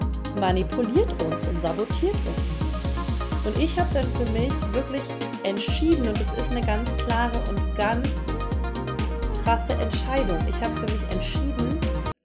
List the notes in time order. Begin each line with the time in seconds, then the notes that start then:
Already playing: D#3 G#3 C4 G#4 C5, riser
0.01 G#2 C4 D#4 G#4 C5 D#5, kick, closed hi-hat
0.14 closed hi-hat
0.25 G#2 C4 D#4 G#4 C5 D#5, open hi-hat, high conga
0.37 G#2 C4 D#4 G#4 C5 D#5, closed hi-hat
0.48 G#2 C4 D#4 G#4 C5 D#5, kick, closed hi-hat
0.61 D#3, closed hi-hat
0.72 G#2 C4 D#4 G#4 C5 D#5, open hi-hat, low conga
0.84 D#5, closed hi-hat, low conga, high woodblock
0.96 G#2 C4 D#4 G#4 C5 D#5, kick, closed hi-hat
1.08 F4, closed hi-hat, high conga
1.19 G#2 A#3 C4 D#4 G#4 C5 D#5, open hi-hat
1.32 G#2 C4 D#4 G#4 C5 D#5, closed hi-hat
1.43 G#2 C4 D#4 G#4 C5 D#5, kick, closed hi-hat
1.55 D#4, closed hi-hat
1.67 C4 D#4 G#4 C5 D#5, open hi-hat
1.79 closed hi-hat, high woodblock
1.90 A#2 F3 A#3 C#4 D#4 F4 G#4 A#4 C#5, kick, closed hi-hat
2.02 closed hi-hat
2.14 A#2 C#4 F4 G#4 A#4 C#5, kick, open hi-hat, high conga
2.26 A#2 C#4 F4 G#4 A#4 C#5, closed hi-hat
2.37 A#2 C#4 F4 G#4 A#4 C#5, kick, closed hi-hat
2.50 D#3, closed hi-hat
2.61 A#2 C#4 D#4 F4 G#4 A#4 C#5, kick, open hi-hat, low conga
2.73 D#5, closed hi-hat, low conga
2.85 A#2 C#4 F4 G#4 A#4 C#5, kick, closed hi-hat
2.97 F4, closed hi-hat, high conga, low conga
3.08 A#2 A#3 C#4 F4 G#4 A#4 C#5, kick, open hi-hat
3.20 A#2 C#4 F4 G#4 A#4 C#5 D#5, closed hi-hat
3.32 A#2 C#4 D#4 F4 G#4 A#4 C#5, kick, closed hi-hat
3.44 D#4, closed hi-hat
3.55 A#2 C#4 F4 G#4 A#4 C#5, kick, open hi-hat
3.68 closed hi-hat
3.79 A#2 C#4 D#4 F4 G#4 A#4 C#5, kick, closed hi-hat
3.91 kick, closed hi-hat
4.03 A#2 C#4 F4 G#4 A#4 C#5, kick, open hi-hat, high conga
4.15 A#2 C#4 F4 G#4 A#4 C#5, kick, closed hi-hat
4.26 A#2 C#4 F4 G#4 A#4 C#5, kick, closed hi-hat
4.39 D#3, kick, closed hi-hat
4.50 A#2 C#4 D#4 F4 G#4 A#4 C#5, kick, open hi-hat, low conga
4.62 D#5, kick, closed hi-hat, low conga, high woodblock
4.74 A#2 C#4 F4 G#4 A#4 C#5
4.97 A#2 C#4 F4 G#4 A#4 C#5
5.09 A#2 C#4 F4 G#4 A#4 C#5
5.21 A#2 C#4 F4 G#4 A#4 C#5, snare
5.33 snare
5.44 C#4 F4 G#4 A#4 C#5
5.57 snare
5.68 C3 G3 A#3 C4 D#4 G4 A#4 C5 F5, kick, closed hi-hat, crash, impact, shaker
5.92 C2 C3 C4 D#4 G4 A#4 C5 D#5, open hi-hat, shaker
6.04 C3 C4 D#4 G4 A#4 C5, closed hi-hat, shaker
6.15 C3 C4 D#4 G4 A#4 C5 G5, kick, snare, closed hi-hat, shaker
6.28 D#3, closed hi-hat
6.39 G1 C3 C4 D#4 G4 A#4 C5, open hi-hat, shaker
6.51 D#5, closed hi-hat, shaker
6.62 C3 C4 D#4 G4 A#4 C5 F5, kick, closed hi-hat, shaker
6.75 F4
6.86 C2 C3 A#3 C4 D#4 G4 A#4 C5 D#5, open hi-hat, shaker
6.98 C3 C4 D#4 G4 A#4 C5 D#5, closed hi-hat, shaker
7.10 C3 C4 D#4 G4 A#4 C5 D#5, kick, snare, closed hi-hat, shaker
7.22 D#4
7.34 G1 C3 C4 D#4 G4 A#4 C5, open hi-hat, shaker
7.46 closed hi-hat, shaker
7.57 C3 C4 D#4 F4 G4 A#4 C5 D#5, kick, closed hi-hat, shaker
7.81 C2 C3 C4 D#4 G4 A#4 C5, open hi-hat, shaker
7.93 C3 C4 D#4 G4 A#4 C5, kick, closed hi-hat, shaker
8.04 C3 C4 D#4 G4 A#4 C5, kick, snare, closed hi-hat, shaker
8.17 D#3, closed hi-hat
8.28 G1 C3 C4 D#4 G4 A#4 C5, open hi-hat, shaker
8.40 D#5, closed hi-hat, shaker
8.51 C3 C4 D#4 G4 A#4 C5, kick, closed hi-hat, shaker
8.64 F4
8.75 C2 C3 A#3 C4 D#4 G4 A#4 C5, open hi-hat, shaker
8.87 C3 C4 D#4 G4 A#4 C5 D#5, closed hi-hat, shaker
8.99 C3 C4 D#4 G4 A#4 C5, kick, snare, closed hi-hat, shaker
9.11 D#4
9.22 G1 C4 D#4 G4 A#4 C5, open hi-hat, shaker
9.35 G#4, closed hi-hat, shaker
9.46 D#3 F3 D#4 F4 G4 A#4 D#5 F5, kick, closed hi-hat, shaker
9.70 D#2 D#3 D#4 F4 G4 A#4 D#5, open hi-hat, shaker
9.82 D#3 D#4 F4 G4 A#4 D#5, closed hi-hat, shaker
9.93 D#3 D#4 F4 G4 A#4 D#5 G5, kick, snare, closed hi-hat, shaker
10.06 D#3, closed hi-hat
10.17 D#1 D#3 D#4 F4 G4 A#4 D#5, open hi-hat, shaker
10.29 D#5, closed hi-hat, shaker
10.40 D#3 D#4 F4 G4 A#4 D#5 F5, kick, closed hi-hat, shaker
10.53 F4
10.64 D#2 D#3 A#3 D#4 F4 G4 A#4 D#5, open hi-hat, shaker
10.76 D#3 D#4 F4 G4 A#4 D#5, closed hi-hat, shaker
10.88 D#3 D#4 F4 G4 A#4 D#5, kick, snare, closed hi-hat, shaker
11.00 D#4
11.11 D#1 D#3 D#4 F4 G4 A#4 D#5, open hi-hat, shaker
11.24 closed hi-hat, shaker
11.35 D#3 D#4 F4 G4 A#4 D#5, kick, closed hi-hat, shaker
11.59 D#2 D#3 D#4 F4 G4 A#4 D#5, open hi-hat, shaker
11.71 D#3 D#4 F4 G4 A#4 D#5, kick, closed hi-hat, shaker
11.82 D#3 D#4 F4 G4 A#4 C5 D#5, kick, snare, closed hi-hat, shaker
11.95 D#3, closed hi-hat
12.05 D#1 D#3 D#4 F4 G4 A#4 D#5, open hi-hat, shaker